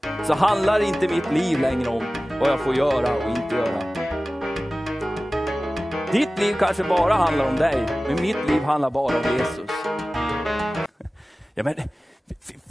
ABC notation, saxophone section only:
X:1
M:4/4
L:1/8
Q:1/4=199
K:G#m
V:1 name="Saxophone section" clef=bass
D,4 C,3 D,- | D,2 E,2 z D,3 | D,4 C,3 D,- | D,2 E,2 z D,3 |
D,4 C,3 D,- | D,2 E,2 z D,3 | D,4 C,3 D, | [G,,B,,E,] z3 [C,D,=G,] [C,D,G,] [C,D,G,] z |
D,4 C,3 D, |]